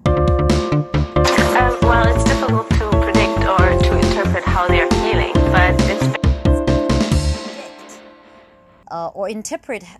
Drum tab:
CC |----------------|----------------|----------------|----------------|
SD |----o-------o---|----o-------o---|----o-------o---|----o-------o-oo|
BD |o-o-------------|o-o-----o-o-----|o-o-------------|o-o-----o-o-----|

CC |x---------------|
SD |----------------|
BD |o---------------|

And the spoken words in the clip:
Um, well, it's difficult to predict or to interpret how they are feeling, but it's It's difficult to predict, 呃、or interpret